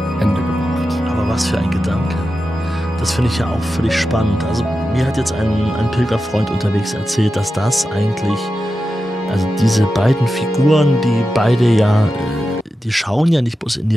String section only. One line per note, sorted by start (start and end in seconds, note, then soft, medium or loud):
0.00 9.85 D#3 medium
0.00 6.66 E3 medium
0.00 6.64 F#3 medium
0.00 6.65 B3 medium
0.00 12.61 G#4 medium
0.00 1.77 C#5 medium
6.66 12.61 F#3 medium
7.30 12.61 A#4 medium
7.58 12.61 C#4 medium
8.00 12.61 F4 medium